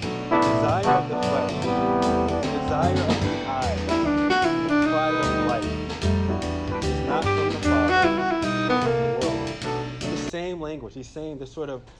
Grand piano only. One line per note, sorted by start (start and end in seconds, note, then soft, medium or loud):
0.03 0.26 F#3 soft
0.03 0.26 A3 soft
0.03 0.26 B3 soft
0.03 0.26 D4 soft
0.03 0.26 F#4 medium
2.03 2.26 G3 medium
2.03 2.26 A3 medium
2.03 2.26 B3 medium
2.03 2.26 C4 medium
2.03 2.26 E4 medium
3.08 3.59 G3 medium
3.08 3.59 A3 soft
3.08 3.59 B3 medium
3.08 3.60 D4 medium
3.08 3.60 E4 medium
3.87 4.00 G3 medium
3.87 4.01 A3 medium
3.87 4.01 B3 medium
3.87 4.01 D4 medium
3.87 4.01 E4 medium
5.21 5.45 G3 medium
5.21 5.45 A3 medium
5.21 5.46 B3 soft
5.21 5.46 D4 medium
5.21 5.46 D#4 medium
6.28 6.79 G3 medium
6.28 6.79 B3 medium
6.28 6.79 D4 medium
6.28 6.80 E4 medium
6.28 6.79 F#4 medium
7.07 7.20 G3 medium
7.07 7.20 B3 medium
7.07 7.21 D4 medium
7.07 7.21 E4 medium
7.07 7.21 F#4 medium
8.02 8.26 E3 medium
8.02 8.26 B3 soft
8.02 8.26 C#4 medium
8.02 8.26 D#4 soft
8.02 8.26 G4 medium
9.21 9.45 G3 medium
9.21 9.45 A#3 medium
9.21 9.45 D4 soft
9.21 9.45 E4 medium
9.21 9.45 A4 medium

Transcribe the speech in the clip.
the desire of the flesh, the desire of the eyes, and the pride of life is not from the Father, but from the world. This same language, he's saying this sort of